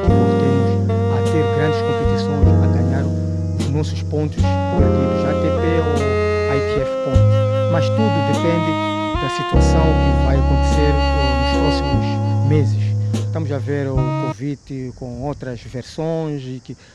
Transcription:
0.03 upright bass G2, grand piano F3 A#3
0.08 tenor saxophone A#3, grand piano C#4, brush sweep
0.14 grand piano G4
0.89 tenor saxophone A#3
1.25 brush sweep, snare, hi-hat pedal
2.04 upright bass G2
2.42 upright bass F#2, grand piano E3 A#3 D#4 G#4, brush sweep
3.60 brush sweep, snare, hi-hat pedal
4.37 upright bass F#2, snare
4.43 tenor saxophone C#4
4.72 grand piano F3 G#3
4.77 upright bass F2, tenor saxophone C4, grand piano D#4, brush sweep
4.83 grand piano G4
5.58 tenor saxophone A#3
5.96 brush sweep, snare, hi-hat pedal
6.00 tenor saxophone G#3
6.77 tenor saxophone C4, muted upright bass stroke
7.13 upright bass G#2, brush sweep, snare
7.98 tenor saxophone C#4
8.33 brush sweep, snare, hi-hat pedal
8.37 tenor saxophone D#4
9.14 tenor saxophone F4, muted upright bass stroke
9.51 upright bass C#2, grand piano F3 B3 D#4 A#4, brush sweep
9.55 tenor saxophone C#4
10.35 tenor saxophone C#4
10.71 brush sweep, snare, hi-hat pedal
11.52 grand piano C#4 F4 B4, snare
11.93 upright bass G#2, brush sweep
13.14 brush sweep, snare, hi-hat pedal
13.95 upright bass C#3, tenor saxophone D#4

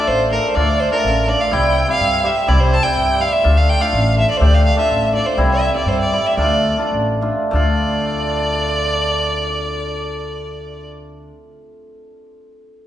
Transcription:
Already playing: hammered dulcimer A3 D4 F4
0.08 upright bass A1, violin C5
0.30 hammered dulcimer A3 D4 F4, violin A#4 C5
0.44 violin C5
0.55 upright bass D2, hammered dulcimer A3 D4 F4, violin D5
0.80 violin C5
0.91 hammered dulcimer A3 D4 F4, violin A#4
1.04 upright bass A1
1.27 hammered dulcimer A3 D4 F4, violin D5
1.41 violin F5
1.51 upright bass C2, hammered dulcimer G3 C4 E4, violin G5
1.88 hammered dulcimer G3 C4 E4, violin F5
2.00 upright bass G2
2.23 hammered dulcimer G3 C4 G4, violin E5
2.47 upright bass C2, hammered dulcimer G3 C4 E4, violin D5
2.60 violin C5
2.74 violin A5
2.83 hammered dulcimer G3 C4 E4, violin G5
2.97 upright bass G2
3.19 hammered dulcimer G3 C4 E4, violin F5
3.32 violin E5
3.44 upright bass D2, hammered dulcimer A3 D4 F4
3.57 violin F5
3.69 violin G5
3.80 hammered dulcimer A3 D4 F4, violin F5
3.93 upright bass A1
4.16 hammered dulcimer A3 D4 F4, violin E5
4.31 violin D5
4.37 hammered dulcimer A3 D4, violin C5
4.41 upright bass D2, hammered dulcimer G4, violin D5
4.54 violin F5
4.65 violin F5
4.76 hammered dulcimer A3 D4 F4, violin E5
4.89 upright bass A1
5.12 hammered dulcimer A3 D4 F4, violin D5
5.27 violin C5
5.37 upright bass C2, hammered dulcimer G3 C4 E4
5.52 violin E5
5.74 hammered dulcimer G3 C4 E4, violin D5
5.86 upright bass G2, violin C5
6.01 violin D5
6.12 hammered dulcimer G3 C4 E4
6.27 violin E5
6.37 upright bass D2, hammered dulcimer A3 D4 F4, violin D5
6.78 hammered dulcimer A3 D4 F4
6.92 upright bass A1
7.21 hammered dulcimer A3 D4 F4
7.51 upright bass D2, hammered dulcimer A3 D4, violin D5
7.55 hammered dulcimer F4

